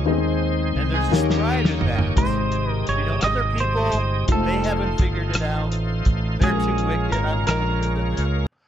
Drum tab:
HH |------------|x-x-x-x-x-x-|x-x-x-x-x-x-|x-x-x-x-x-x-|
SD |------oo-o--|------r-----|------r-----|------r-----|
FT |----------oo|------------|------------|------------|
BD |------------|o-----------|o---o-----o-|o-----------|